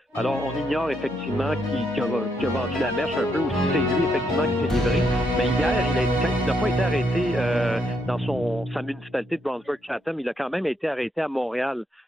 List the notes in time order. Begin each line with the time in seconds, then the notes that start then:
0.14 B1 B2 D#4 D#5
0.32 F#3 C#4 C#5
0.52 B3 D#4 B4 D#5
0.74 D#5
0.92 A#3 C#4 D#4 A#4 D#5
1.11 F#3
1.28 G#1 G#2 G#3 B3 G#4
1.45 G#3 A#3 A#4
1.64 B3 D#4 B4 D#5
1.84 D#5
2.01 G#3 B3 D#4 G#4 D#5
2.21 G#3
2.38 F#1 F#2 A#3 C#4 A#4
2.45 F#2
2.53 F#2 B3 C#4 B4
2.60 F#2
2.67 F#2
2.74 F#2 A#3 F#4 A#4 E5
2.83 F#2
2.91 F#2 E5
2.99 F#2
3.06 F#2
3.13 F#2 G#3 C#4 F#4 G#4 E5
3.21 F#2
3.29 F#2 F#3 C#4 F#4
3.36 F#2
3.43 F#2
3.50 F#1 F#2 G#3 G#4
3.57 F#2
3.63 F#2
3.68 F#2 C#3 F#3 F#4
3.79 F#2
3.88 F#2 D#4 F#4 E5
3.96 F#2
4.04 F#2
4.08 E5
4.12 F#2
4.20 F#2
4.28 F#2 A#3 C#4 F#4 A#4 E5
4.37 F#2
4.45 F#2
4.50 F#2 C#4
4.61 F#2
4.69 B1 B2 B3 F#4 B4 D#5 F#5, concert bass drum, crash
4.76 B2 B3
4.84 B2 F#4
4.90 B2 D#5
4.98 B2 F#5
5.06 B2
5.14 B2
5.21 B2
5.29 B2
5.36 B2
5.44 B2
5.51 B2
5.59 B2
5.66 B2
5.73 B2
5.81 B2
5.88 B2
5.95 B2
6.03 B2
6.10 B2
6.17 B2
6.24 B2
6.31 B2
6.38 B2
6.46 B2
6.53 B2
6.61 B2
6.67 B2
6.74 B2
6.81 B2
6.89 B2
6.96 B2
7.03 B2
7.10 B2
7.17 B2
7.24 B2
7.31 B2
7.38 B2
7.46 B2
7.54 B2
7.61 B2
7.69 B2
7.76 B2
7.83 B2
7.90 B2
7.98 B2
8.05 B2
8.13 B2
8.20 B2
8.27 B2
8.34 B2
8.42 B2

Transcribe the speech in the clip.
Alors, on ignore effectivement qui, a, vendu la mèche un peu ou si c'est lui effectivement qui s'est livré. Mais hier, il, il n'a pas été arrêté euh, dans son sa municipalité de Brownsburg-Chatham. Il a quand même été arrêté à Montréal.